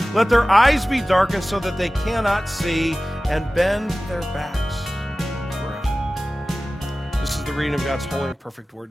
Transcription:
0.00 0.51 G#2 medium
0.00 0.62 D#3 medium
0.00 0.66 D#3 medium
0.00 0.32 A#3 medium
0.00 0.63 A#3 soft
0.00 0.65 D#4 medium
0.00 0.63 F#4 medium
0.00 2.27 F#4 medium
0.00 0.33 F#6 medium
0.00 snare loud
0.00 closed hi-hat medium
0.33 1.30 A#3 medium
0.33 0.65 D#5 medium
0.33 0.66 D#6 medium
0.33 kick medium
0.33 closed hi-hat medium
0.65 0.91 F#1 medium
0.65 2.27 F#2 medium
0.65 5.81 F#3 medium
0.65 5.80 C#4 medium
0.65 5.80 A#4 medium
0.65 1.62 F#5 medium
0.65 kick loud
0.65 closed hi-hat medium
0.97 1.23 F#1 medium
0.97 1.61 F#3 medium
0.97 1.63 G#6 medium
0.97 closed hi-hat medium
1.29 1.55 F#1 medium
1.29 2.91 A#3 medium
1.29 snare loud
1.29 closed hi-hat medium
1.62 1.87 F#1 medium
1.62 3.25 F#3 medium
1.62 1.95 F5 medium
1.62 1.95 F#7 medium
1.62 closed hi-hat medium
1.94 2.20 F#1 medium
1.94 2.58 C#4 medium
1.94 2.62 D#5 medium
1.94 2.28 F6 medium
1.94 kick medium
1.94 closed hi-hat medium
2.27 2.53 F#1 medium
2.27 3.89 F#4 medium
2.27 2.92 F#6 medium
2.27 closed hi-hat medium
2.59 2.85 F#1 medium
2.59 4.53 C#4 medium
2.59 2.90 C#5 medium
2.59 snare loud
2.59 closed hi-hat medium
2.91 3.17 F#1 medium
2.91 3.87 A#3 medium
2.91 3.25 D#5 medium
2.91 3.25 D#6 medium
2.91 closed hi-hat medium
3.24 3.75 F#1 medium
3.24 4.87 F#2 medium
3.24 4.18 F#5 medium
3.24 kick loud
3.24 closed hi-hat medium
3.57 4.20 F#3 medium
3.57 4.22 G#6 medium
3.57 closed hi-hat medium
3.88 4.40 F#1 medium
3.88 5.49 A#3 medium
3.88 snare loud
3.88 closed hi-hat medium
4.21 5.84 F#3 medium
4.21 4.55 F5 medium
4.21 4.54 F#7 medium
4.21 closed hi-hat medium
4.53 4.80 F#1 medium
4.53 5.17 C#4 medium
4.53 5.22 D#5 medium
4.53 4.86 F6 medium
4.53 kick medium
4.53 closed hi-hat medium
4.86 5.12 C#2 medium
4.86 5.84 F#4 medium
4.86 5.51 F#6 medium
4.86 closed hi-hat medium
5.19 5.70 C2 medium
5.19 5.84 C#4 medium
5.19 5.54 C#5 medium
5.19 snare loud
5.19 closed hi-hat loud
5.50 5.83 A#3 medium
5.50 5.85 D#5 medium
5.50 5.84 D#6 medium
5.50 closed hi-hat medium
5.81 6.10 C#2 medium
5.81 8.32 C#3 medium
5.81 7.46 C#3 medium
5.81 8.32 G#3 medium
5.81 8.32 F4 medium
5.81 kick loud
5.85 6.82 G#5 loud
5.85 closed hi-hat medium
6.16 6.42 C#2 medium
6.16 6.79 F3 medium
6.16 6.81 G#6 medium
6.16 closed hi-hat medium
6.48 6.74 C#2 medium
6.48 8.10 G#3 medium
6.48 snare loud
6.48 closed hi-hat medium
6.81 7.07 C#2 medium
6.81 8.32 F3 medium
6.81 7.16 F5 medium
6.81 7.14 F#7 medium
6.81 closed hi-hat medium
7.13 7.39 C#2 medium
7.13 7.77 C#4 medium
7.13 7.82 D#5 medium
7.13 7.46 F6 medium
7.13 kick medium
7.13 closed hi-hat medium
7.46 7.72 C#2 medium
7.46 8.32 F4 medium
7.46 8.11 G#6 medium
7.46 closed hi-hat medium
7.78 8.04 C#2 medium
7.78 8.32 C#4 medium
7.78 8.10 C#5 medium
7.78 snare loud
7.78 closed hi-hat medium
8.11 8.32 F2 medium
8.11 8.32 G#3 medium
8.11 8.32 D#5 medium
8.11 8.32 F6 medium
8.11 closed hi-hat medium

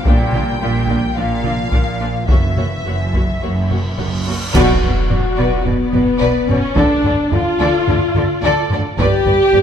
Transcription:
0.05 0.53 A#1 medium
0.05 0.54 A#2 medium
0.05 1.14 G3 medium
0.05 0.15 A#3 medium
0.05 0.15 D4 medium
0.05 0.15 F4 medium
0.05 0.15 D5 medium
0.05 1.15 G5 medium
0.05 taiko medium
0.33 0.42 A#3 medium
0.33 0.42 D4 medium
0.33 0.43 F4 medium
0.33 0.43 D5 soft
0.33 taiko mid soft
0.61 1.10 A#1 medium
0.61 1.09 A#2 medium
0.61 0.70 A#3 soft
0.61 0.70 D4 medium
0.61 0.69 F4 medium
0.61 0.69 D5 soft
0.88 0.98 A#3 medium
0.88 0.98 D4 medium
0.88 0.97 F4 soft
0.88 0.98 D5 soft
0.88 taiko medium
1.15 1.65 A#1 medium
1.15 1.64 A#2 medium
1.15 2.26 F3 medium
1.15 1.25 A#3 medium
1.15 1.25 D4 medium
1.15 1.25 F4 medium
1.15 1.25 D5 medium
1.15 2.28 F5 loud
1.44 1.53 A#3 soft
1.44 1.53 D4 soft
1.44 1.53 F4 soft
1.44 1.53 D5 soft
1.44 taiko mid soft
1.71 2.21 A#1 medium
1.71 2.21 A#2 medium
1.71 1.81 A#3 soft
1.71 1.81 D4 medium
1.71 1.79 F4 soft
1.71 1.80 D5 medium
1.71 taiko medium
2.00 2.08 A#3 medium
2.00 2.08 D4 medium
2.00 2.08 F4 soft
2.00 2.09 D5 soft
2.28 2.78 F#1 medium
2.28 2.78 F#2 medium
2.28 4.27 E3 medium
2.28 2.37 A#3 medium
2.28 2.36 F#4 medium
2.28 2.38 F#4 medium
2.28 2.38 C#5 medium
2.28 4.23 E5 medium
2.28 taiko medium
2.28 cymbal swell medium
2.57 2.65 A#3 soft
2.57 2.66 F#4 soft
2.57 2.66 C#5 soft
2.57 taiko mid soft
2.84 3.35 F#1 medium
2.84 3.35 F#2 medium
2.84 2.94 A#3 soft
2.84 2.94 F#4 soft
2.84 2.95 C#5 soft
3.14 3.22 A#3 soft
3.14 3.22 F#4 soft
3.14 3.23 C#5 soft
3.14 taiko medium
3.42 3.92 F#1 medium
3.42 3.92 F#2 medium
3.42 3.50 A#3 soft
3.42 3.50 F#4 soft
3.42 3.51 F#4 soft
3.42 3.51 C#5 medium
3.70 3.79 A#3 soft
3.70 3.79 F#4 soft
3.70 3.78 C#5 soft
3.70 taiko mid soft
3.98 4.49 F#1 medium
3.98 4.48 F#2 medium
3.98 4.07 A#3 soft
3.98 4.07 F#4 soft
3.98 4.06 C#5 soft
3.98 taiko medium
4.27 4.36 A#3 medium
4.27 4.35 F#4 soft
4.27 4.36 F#4 soft
4.27 4.35 C#5 soft
4.53 4.81 B1 loud
4.53 5.34 B2 medium
4.53 4.81 B2 loud
4.53 5.62 F#4 loud
4.53 4.80 B4 medium
4.53 4.80 D5 medium
4.53 8.95 D5 medium
4.53 concert bass drum medium
4.53 taiko loud
4.53 crash medium
4.53 impact medium
4.82 4.90 B1 medium
4.82 4.91 B2 medium
4.82 4.90 B4 medium
4.82 4.90 D5 soft
4.82 taiko low-mid medium
5.09 5.18 B1 medium
5.09 5.19 B2 medium
5.09 5.17 B4 soft
5.09 5.17 D5 medium
5.09 taiko low-mid medium
5.37 5.46 B1 medium
5.37 5.46 B2 medium
5.37 5.63 B4 medium
5.37 5.63 D5 medium
5.64 5.73 B1 medium
5.64 5.74 B2 medium
5.64 6.49 B3 medium
5.64 5.73 B4 medium
5.64 5.72 D5 soft
5.64 taiko low-mid medium
5.92 6.00 B1 medium
5.92 6.02 B2 medium
5.92 6.01 B4 medium
5.92 6.01 D5 medium
5.92 taiko low-mid medium
6.20 6.29 B1 medium
6.20 6.30 B2 medium
6.20 6.47 B4 medium
6.20 6.47 D5 medium
6.48 6.56 B1 medium
6.48 6.57 B2 medium
6.48 6.77 C#4 medium
6.48 6.57 B4 medium
6.48 6.57 D5 medium
6.48 taiko low-mid medium
6.75 6.83 D2 medium
6.75 6.85 D3 medium
6.75 7.31 D4 loud
6.75 7.33 D4 medium
6.75 7.03 A4 medium
6.75 7.03 D5 medium
6.75 taiko loud
7.03 7.11 D2 medium
7.03 7.13 D3 medium
7.03 7.12 A4 medium
7.03 7.13 D5 medium
7.03 taiko low-mid medium
7.32 7.40 D2 medium
7.32 7.40 D3 medium
7.32 8.71 F4 loud
7.32 8.68 F4 medium
7.32 7.41 A4 medium
7.32 7.41 D5 medium
7.32 taiko low-mid medium
7.59 7.67 D2 medium
7.59 7.69 D3 medium
7.59 7.86 A4 medium
7.59 7.86 D5 medium
7.87 7.96 D2 medium
7.87 7.96 D3 medium
7.87 7.96 A4 medium
7.87 7.96 D5 medium
7.87 taiko low-mid medium
8.15 8.23 D2 medium
8.15 8.24 D3 medium
8.15 8.24 A4 medium
8.15 8.24 D5 medium
8.15 taiko low-mid soft
8.42 8.50 D2 medium
8.42 8.52 D3 medium
8.42 8.69 A4 medium
8.42 8.69 D5 medium
8.70 8.78 D2 medium
8.70 8.80 D3 medium
8.70 8.81 A4 medium
8.70 8.81 D5 medium
8.70 taiko low-mid medium
8.98 9.06 G1 medium
8.98 9.07 G2 medium
8.98 9.63 G4 loud
8.98 9.25 B4 medium
8.98 9.25 D5 medium
8.98 9.63 D5 medium
8.98 taiko loud
9.25 9.33 G1 medium
9.25 9.35 G2 medium
9.25 9.35 B4 medium
9.25 9.34 D5 medium
9.25 taiko low-mid soft
9.53 9.61 G1 medium
9.53 9.62 G2 medium
9.53 9.62 B4 medium
9.53 9.62 D5 medium
9.53 taiko low-mid medium

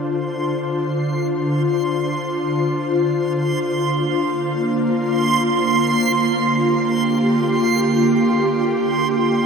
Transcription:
0.00 3.18 D3 medium
0.00 5.89 D4 medium
0.00 9.46 F4 medium
0.00 5.94 C5 medium
0.00 9.46 C6 medium
3.19 9.46 D3 medium
3.72 9.46 A#3 medium
6.27 9.46 G4 medium

